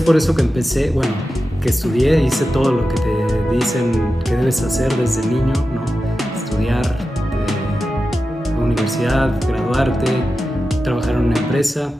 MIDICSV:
0, 0, Header, 1, 6, 480
1, 0, Start_track
1, 0, Key_signature, 4, "major"
1, 0, Tempo, 645161
1, 1248, Time_signature, 4, 2, 24, 8
1, 8636, End_track
2, 0, Start_track
2, 0, Title_t, "Analog synth lead"
2, 0, Program_c, 0, 81
2, 1966, Note_on_c, 0, 71, 121
2, 2897, Note_off_c, 0, 71, 0
2, 2929, Note_on_c, 0, 68, 90
2, 3033, Note_off_c, 0, 68, 0
2, 3172, Note_on_c, 0, 66, 99
2, 3276, Note_off_c, 0, 66, 0
2, 3412, Note_on_c, 0, 64, 88
2, 4100, Note_off_c, 0, 64, 0
2, 5807, Note_on_c, 0, 68, 108
2, 6045, Note_on_c, 0, 64, 102
2, 6056, Note_off_c, 0, 68, 0
2, 6284, Note_on_c, 0, 63, 93
2, 6295, Note_off_c, 0, 64, 0
2, 6520, Note_off_c, 0, 63, 0
2, 6524, Note_on_c, 0, 64, 93
2, 6976, Note_off_c, 0, 64, 0
2, 7005, Note_on_c, 0, 66, 106
2, 7245, Note_on_c, 0, 64, 100
2, 7256, Note_off_c, 0, 66, 0
2, 7727, Note_on_c, 0, 63, 89
2, 7738, Note_off_c, 0, 64, 0
2, 8636, Note_off_c, 0, 63, 0
2, 8636, End_track
3, 0, Start_track
3, 0, Title_t, "Analog synth pad"
3, 0, Program_c, 1, 89
3, 1249, Note_on_c, 1, 64, 68
3, 1249, Note_on_c, 1, 71, 84
3, 1250, Note_on_c, 1, 52, 77
3, 1250, Note_on_c, 1, 68, 70
3, 3149, Note_off_c, 1, 52, 0
3, 3149, Note_off_c, 1, 64, 0
3, 3149, Note_off_c, 1, 71, 0
3, 3150, Note_off_c, 1, 68, 0
3, 3168, Note_on_c, 1, 61, 68
3, 3169, Note_on_c, 1, 57, 79
3, 3170, Note_on_c, 1, 64, 88
3, 5069, Note_off_c, 1, 57, 0
3, 5069, Note_off_c, 1, 64, 0
3, 5087, Note_on_c, 1, 52, 77
3, 5087, Note_on_c, 1, 75, 87
3, 6988, Note_off_c, 1, 52, 0
3, 6988, Note_off_c, 1, 75, 0
3, 7004, Note_on_c, 1, 54, 80
3, 7005, Note_on_c, 1, 57, 69
3, 7956, Note_off_c, 1, 54, 0
3, 7957, Note_off_c, 1, 57, 0
3, 7966, Note_on_c, 1, 51, 75
3, 7966, Note_on_c, 1, 59, 72
3, 8636, Note_off_c, 1, 51, 0
3, 8636, Note_off_c, 1, 59, 0
3, 8636, Note_off_c, 1, 61, 0
3, 8636, End_track
4, 0, Start_track
4, 0, Title_t, "Synth arpeggio sound"
4, 0, Program_c, 2, 84
4, 48, Note_on_c, 2, 57, 77
4, 132, Note_off_c, 2, 57, 0
4, 167, Note_on_c, 2, 61, 77
4, 252, Note_off_c, 2, 61, 0
4, 287, Note_on_c, 2, 49, 98
4, 372, Note_off_c, 2, 49, 0
4, 406, Note_on_c, 2, 54, 99
4, 491, Note_off_c, 2, 54, 0
4, 526, Note_on_c, 2, 66, 70
4, 578, Note_off_c, 2, 66, 0
4, 647, Note_on_c, 2, 49, 76
4, 732, Note_off_c, 2, 49, 0
4, 766, Note_on_c, 2, 69, 79
4, 851, Note_off_c, 2, 69, 0
4, 886, Note_on_c, 2, 49, 76
4, 971, Note_off_c, 2, 49, 0
4, 1005, Note_on_c, 2, 66, 74
4, 1057, Note_off_c, 2, 66, 0
4, 1124, Note_on_c, 2, 49, 73
4, 1177, Note_off_c, 2, 49, 0
4, 1244, Note_on_c, 2, 52, 104
4, 1330, Note_off_c, 2, 52, 0
4, 1363, Note_on_c, 2, 56, 101
4, 1450, Note_off_c, 2, 56, 0
4, 1484, Note_on_c, 2, 59, 76
4, 1570, Note_off_c, 2, 59, 0
4, 1605, Note_on_c, 2, 64, 106
4, 1691, Note_off_c, 2, 64, 0
4, 1726, Note_on_c, 2, 52, 79
4, 1811, Note_off_c, 2, 52, 0
4, 1846, Note_on_c, 2, 56, 74
4, 1931, Note_off_c, 2, 56, 0
4, 1966, Note_on_c, 2, 59, 74
4, 2051, Note_off_c, 2, 59, 0
4, 2085, Note_on_c, 2, 64, 76
4, 2171, Note_off_c, 2, 64, 0
4, 2205, Note_on_c, 2, 52, 104
4, 2291, Note_off_c, 2, 52, 0
4, 2325, Note_on_c, 2, 56, 94
4, 2411, Note_off_c, 2, 56, 0
4, 2445, Note_on_c, 2, 59, 71
4, 2531, Note_off_c, 2, 59, 0
4, 2565, Note_on_c, 2, 64, 101
4, 2651, Note_off_c, 2, 64, 0
4, 2687, Note_on_c, 2, 52, 77
4, 2772, Note_off_c, 2, 52, 0
4, 2806, Note_on_c, 2, 56, 78
4, 2891, Note_off_c, 2, 56, 0
4, 2928, Note_on_c, 2, 59, 75
4, 3012, Note_off_c, 2, 59, 0
4, 3046, Note_on_c, 2, 64, 71
4, 3131, Note_off_c, 2, 64, 0
4, 3168, Note_on_c, 2, 49, 100
4, 3252, Note_off_c, 2, 49, 0
4, 3288, Note_on_c, 2, 52, 103
4, 3372, Note_off_c, 2, 52, 0
4, 3408, Note_on_c, 2, 57, 76
4, 3492, Note_off_c, 2, 57, 0
4, 3529, Note_on_c, 2, 61, 105
4, 3613, Note_off_c, 2, 61, 0
4, 3650, Note_on_c, 2, 49, 82
4, 3733, Note_off_c, 2, 49, 0
4, 3769, Note_on_c, 2, 52, 73
4, 3853, Note_off_c, 2, 52, 0
4, 3888, Note_on_c, 2, 57, 79
4, 3972, Note_off_c, 2, 57, 0
4, 4009, Note_on_c, 2, 61, 79
4, 4093, Note_off_c, 2, 61, 0
4, 4128, Note_on_c, 2, 49, 100
4, 4212, Note_off_c, 2, 49, 0
4, 4248, Note_on_c, 2, 52, 99
4, 4332, Note_off_c, 2, 52, 0
4, 4368, Note_on_c, 2, 57, 71
4, 4452, Note_off_c, 2, 57, 0
4, 4488, Note_on_c, 2, 61, 101
4, 4572, Note_off_c, 2, 61, 0
4, 4609, Note_on_c, 2, 49, 80
4, 4693, Note_off_c, 2, 49, 0
4, 4729, Note_on_c, 2, 52, 77
4, 4813, Note_off_c, 2, 52, 0
4, 4850, Note_on_c, 2, 57, 76
4, 4933, Note_off_c, 2, 57, 0
4, 4970, Note_on_c, 2, 61, 75
4, 5053, Note_off_c, 2, 61, 0
4, 5089, Note_on_c, 2, 49, 104
4, 5173, Note_off_c, 2, 49, 0
4, 5209, Note_on_c, 2, 51, 98
4, 5293, Note_off_c, 2, 51, 0
4, 5328, Note_on_c, 2, 52, 78
4, 5413, Note_off_c, 2, 52, 0
4, 5448, Note_on_c, 2, 56, 101
4, 5532, Note_off_c, 2, 56, 0
4, 5568, Note_on_c, 2, 49, 82
4, 5652, Note_off_c, 2, 49, 0
4, 5688, Note_on_c, 2, 51, 79
4, 5772, Note_off_c, 2, 51, 0
4, 5809, Note_on_c, 2, 52, 78
4, 5893, Note_off_c, 2, 52, 0
4, 5928, Note_on_c, 2, 56, 73
4, 6012, Note_off_c, 2, 56, 0
4, 6048, Note_on_c, 2, 49, 97
4, 6132, Note_off_c, 2, 49, 0
4, 6167, Note_on_c, 2, 51, 94
4, 6252, Note_off_c, 2, 51, 0
4, 6288, Note_on_c, 2, 52, 72
4, 6372, Note_off_c, 2, 52, 0
4, 6407, Note_on_c, 2, 56, 99
4, 6492, Note_off_c, 2, 56, 0
4, 6528, Note_on_c, 2, 49, 81
4, 6612, Note_off_c, 2, 49, 0
4, 6647, Note_on_c, 2, 51, 79
4, 6732, Note_off_c, 2, 51, 0
4, 6768, Note_on_c, 2, 52, 79
4, 6852, Note_off_c, 2, 52, 0
4, 6889, Note_on_c, 2, 56, 77
4, 6973, Note_off_c, 2, 56, 0
4, 7008, Note_on_c, 2, 49, 98
4, 7092, Note_off_c, 2, 49, 0
4, 7128, Note_on_c, 2, 54, 100
4, 7213, Note_off_c, 2, 54, 0
4, 7248, Note_on_c, 2, 57, 76
4, 7332, Note_off_c, 2, 57, 0
4, 7369, Note_on_c, 2, 61, 104
4, 7453, Note_off_c, 2, 61, 0
4, 7489, Note_on_c, 2, 49, 81
4, 7573, Note_off_c, 2, 49, 0
4, 7610, Note_on_c, 2, 54, 77
4, 7693, Note_off_c, 2, 54, 0
4, 7730, Note_on_c, 2, 57, 81
4, 7813, Note_off_c, 2, 57, 0
4, 7851, Note_on_c, 2, 61, 77
4, 7934, Note_off_c, 2, 61, 0
4, 7970, Note_on_c, 2, 49, 101
4, 8053, Note_off_c, 2, 49, 0
4, 8090, Note_on_c, 2, 51, 99
4, 8173, Note_off_c, 2, 51, 0
4, 8209, Note_on_c, 2, 59, 76
4, 8293, Note_off_c, 2, 59, 0
4, 8328, Note_on_c, 2, 54, 77
4, 8379, Note_off_c, 2, 54, 0
4, 8448, Note_on_c, 2, 51, 78
4, 8532, Note_off_c, 2, 51, 0
4, 8569, Note_on_c, 2, 51, 102
4, 8636, Note_off_c, 2, 51, 0
4, 8636, End_track
5, 0, Start_track
5, 0, Title_t, "Analog synth bass"
5, 0, Program_c, 3, 38
5, 167, Note_on_c, 3, 30, 77
5, 259, Note_off_c, 3, 30, 0
5, 526, Note_on_c, 3, 30, 94
5, 618, Note_off_c, 3, 30, 0
5, 646, Note_on_c, 3, 28, 81
5, 738, Note_off_c, 3, 28, 0
5, 1007, Note_on_c, 3, 30, 88
5, 1099, Note_off_c, 3, 30, 0
5, 1127, Note_on_c, 3, 30, 81
5, 1219, Note_off_c, 3, 30, 0
5, 1487, Note_on_c, 3, 28, 94
5, 1579, Note_off_c, 3, 28, 0
5, 1607, Note_on_c, 3, 35, 82
5, 1699, Note_off_c, 3, 35, 0
5, 1846, Note_on_c, 3, 28, 76
5, 1938, Note_off_c, 3, 28, 0
5, 2085, Note_on_c, 3, 28, 76
5, 2178, Note_off_c, 3, 28, 0
5, 2446, Note_on_c, 3, 28, 93
5, 2538, Note_off_c, 3, 28, 0
5, 2566, Note_on_c, 3, 28, 81
5, 2658, Note_off_c, 3, 28, 0
5, 2925, Note_on_c, 3, 28, 86
5, 3018, Note_off_c, 3, 28, 0
5, 3045, Note_on_c, 3, 28, 82
5, 3138, Note_off_c, 3, 28, 0
5, 3406, Note_on_c, 3, 33, 93
5, 3498, Note_off_c, 3, 33, 0
5, 3525, Note_on_c, 3, 28, 83
5, 3618, Note_off_c, 3, 28, 0
5, 3767, Note_on_c, 3, 33, 77
5, 3859, Note_off_c, 3, 33, 0
5, 4006, Note_on_c, 3, 33, 78
5, 4098, Note_off_c, 3, 33, 0
5, 4366, Note_on_c, 3, 33, 93
5, 4458, Note_off_c, 3, 33, 0
5, 4488, Note_on_c, 3, 33, 85
5, 4579, Note_off_c, 3, 33, 0
5, 4847, Note_on_c, 3, 33, 87
5, 4939, Note_off_c, 3, 33, 0
5, 4969, Note_on_c, 3, 33, 79
5, 5059, Note_off_c, 3, 33, 0
5, 5328, Note_on_c, 3, 32, 90
5, 5419, Note_off_c, 3, 32, 0
5, 5447, Note_on_c, 3, 30, 82
5, 5539, Note_off_c, 3, 30, 0
5, 5688, Note_on_c, 3, 32, 74
5, 5779, Note_off_c, 3, 32, 0
5, 5926, Note_on_c, 3, 32, 82
5, 6018, Note_off_c, 3, 32, 0
5, 6287, Note_on_c, 3, 32, 92
5, 6379, Note_off_c, 3, 32, 0
5, 6406, Note_on_c, 3, 32, 84
5, 6498, Note_off_c, 3, 32, 0
5, 6765, Note_on_c, 3, 32, 88
5, 6858, Note_off_c, 3, 32, 0
5, 6886, Note_on_c, 3, 32, 79
5, 6978, Note_off_c, 3, 32, 0
5, 7246, Note_on_c, 3, 30, 93
5, 7338, Note_off_c, 3, 30, 0
5, 7365, Note_on_c, 3, 28, 80
5, 7458, Note_off_c, 3, 28, 0
5, 7607, Note_on_c, 3, 30, 78
5, 7699, Note_off_c, 3, 30, 0
5, 7846, Note_on_c, 3, 30, 80
5, 7938, Note_off_c, 3, 30, 0
5, 8207, Note_on_c, 3, 35, 93
5, 8299, Note_off_c, 3, 35, 0
5, 8326, Note_on_c, 3, 35, 83
5, 8418, Note_off_c, 3, 35, 0
5, 8636, End_track
6, 0, Start_track
6, 0, Title_t, "Drums"
6, 46, Note_on_c, 9, 42, 65
6, 46, Note_on_c, 9, 47, 87
6, 121, Note_off_c, 9, 42, 0
6, 121, Note_off_c, 9, 47, 0
6, 287, Note_on_c, 9, 36, 117
6, 287, Note_on_c, 9, 42, 92
6, 362, Note_off_c, 9, 36, 0
6, 362, Note_off_c, 9, 42, 0
6, 528, Note_on_c, 9, 42, 59
6, 602, Note_off_c, 9, 42, 0
6, 767, Note_on_c, 9, 38, 119
6, 767, Note_on_c, 9, 42, 85
6, 842, Note_off_c, 9, 38, 0
6, 842, Note_off_c, 9, 42, 0
6, 886, Note_on_c, 9, 47, 87
6, 961, Note_off_c, 9, 47, 0
6, 1007, Note_on_c, 9, 42, 60
6, 1081, Note_off_c, 9, 42, 0
6, 1246, Note_on_c, 9, 36, 108
6, 1247, Note_on_c, 9, 42, 83
6, 1321, Note_off_c, 9, 36, 0
6, 1322, Note_off_c, 9, 42, 0
6, 1366, Note_on_c, 9, 47, 88
6, 1440, Note_off_c, 9, 47, 0
6, 1486, Note_on_c, 9, 42, 55
6, 1561, Note_off_c, 9, 42, 0
6, 1726, Note_on_c, 9, 38, 113
6, 1726, Note_on_c, 9, 42, 85
6, 1801, Note_off_c, 9, 38, 0
6, 1801, Note_off_c, 9, 42, 0
6, 1967, Note_on_c, 9, 42, 62
6, 1967, Note_on_c, 9, 47, 88
6, 2041, Note_off_c, 9, 42, 0
6, 2041, Note_off_c, 9, 47, 0
6, 2206, Note_on_c, 9, 36, 111
6, 2207, Note_on_c, 9, 42, 85
6, 2280, Note_off_c, 9, 36, 0
6, 2281, Note_off_c, 9, 42, 0
6, 2447, Note_on_c, 9, 42, 59
6, 2522, Note_off_c, 9, 42, 0
6, 2686, Note_on_c, 9, 38, 120
6, 2686, Note_on_c, 9, 42, 85
6, 2760, Note_off_c, 9, 38, 0
6, 2760, Note_off_c, 9, 42, 0
6, 2927, Note_on_c, 9, 42, 61
6, 3001, Note_off_c, 9, 42, 0
6, 3167, Note_on_c, 9, 36, 103
6, 3167, Note_on_c, 9, 42, 80
6, 3241, Note_off_c, 9, 36, 0
6, 3241, Note_off_c, 9, 42, 0
6, 3288, Note_on_c, 9, 47, 96
6, 3363, Note_off_c, 9, 47, 0
6, 3408, Note_on_c, 9, 42, 58
6, 3482, Note_off_c, 9, 42, 0
6, 3647, Note_on_c, 9, 38, 108
6, 3647, Note_on_c, 9, 42, 83
6, 3722, Note_off_c, 9, 38, 0
6, 3722, Note_off_c, 9, 42, 0
6, 3889, Note_on_c, 9, 42, 63
6, 3889, Note_on_c, 9, 47, 96
6, 3963, Note_off_c, 9, 42, 0
6, 3963, Note_off_c, 9, 47, 0
6, 4127, Note_on_c, 9, 36, 110
6, 4129, Note_on_c, 9, 42, 86
6, 4202, Note_off_c, 9, 36, 0
6, 4203, Note_off_c, 9, 42, 0
6, 4369, Note_on_c, 9, 42, 60
6, 4443, Note_off_c, 9, 42, 0
6, 4608, Note_on_c, 9, 38, 112
6, 4608, Note_on_c, 9, 42, 87
6, 4682, Note_off_c, 9, 38, 0
6, 4682, Note_off_c, 9, 42, 0
6, 4728, Note_on_c, 9, 47, 93
6, 4803, Note_off_c, 9, 47, 0
6, 4847, Note_on_c, 9, 42, 62
6, 4921, Note_off_c, 9, 42, 0
6, 5086, Note_on_c, 9, 42, 87
6, 5087, Note_on_c, 9, 36, 110
6, 5160, Note_off_c, 9, 42, 0
6, 5162, Note_off_c, 9, 36, 0
6, 5207, Note_on_c, 9, 47, 97
6, 5281, Note_off_c, 9, 47, 0
6, 5327, Note_on_c, 9, 42, 59
6, 5401, Note_off_c, 9, 42, 0
6, 5567, Note_on_c, 9, 38, 107
6, 5567, Note_on_c, 9, 42, 88
6, 5642, Note_off_c, 9, 38, 0
6, 5642, Note_off_c, 9, 42, 0
6, 5808, Note_on_c, 9, 42, 63
6, 5808, Note_on_c, 9, 47, 94
6, 5883, Note_off_c, 9, 42, 0
6, 5883, Note_off_c, 9, 47, 0
6, 6047, Note_on_c, 9, 36, 102
6, 6047, Note_on_c, 9, 42, 90
6, 6121, Note_off_c, 9, 36, 0
6, 6121, Note_off_c, 9, 42, 0
6, 6287, Note_on_c, 9, 42, 62
6, 6362, Note_off_c, 9, 42, 0
6, 6527, Note_on_c, 9, 38, 115
6, 6527, Note_on_c, 9, 42, 88
6, 6601, Note_off_c, 9, 38, 0
6, 6601, Note_off_c, 9, 42, 0
6, 6767, Note_on_c, 9, 42, 62
6, 6841, Note_off_c, 9, 42, 0
6, 7005, Note_on_c, 9, 42, 88
6, 7006, Note_on_c, 9, 36, 104
6, 7079, Note_off_c, 9, 42, 0
6, 7081, Note_off_c, 9, 36, 0
6, 7126, Note_on_c, 9, 47, 91
6, 7200, Note_off_c, 9, 47, 0
6, 7246, Note_on_c, 9, 42, 64
6, 7320, Note_off_c, 9, 42, 0
6, 7486, Note_on_c, 9, 38, 107
6, 7486, Note_on_c, 9, 42, 94
6, 7560, Note_off_c, 9, 38, 0
6, 7560, Note_off_c, 9, 42, 0
6, 7726, Note_on_c, 9, 42, 64
6, 7726, Note_on_c, 9, 47, 95
6, 7801, Note_off_c, 9, 42, 0
6, 7801, Note_off_c, 9, 47, 0
6, 7966, Note_on_c, 9, 42, 96
6, 7967, Note_on_c, 9, 36, 111
6, 8041, Note_off_c, 9, 36, 0
6, 8041, Note_off_c, 9, 42, 0
6, 8207, Note_on_c, 9, 42, 61
6, 8281, Note_off_c, 9, 42, 0
6, 8447, Note_on_c, 9, 38, 113
6, 8447, Note_on_c, 9, 42, 89
6, 8522, Note_off_c, 9, 38, 0
6, 8522, Note_off_c, 9, 42, 0
6, 8568, Note_on_c, 9, 47, 92
6, 8636, Note_off_c, 9, 47, 0
6, 8636, End_track
0, 0, End_of_file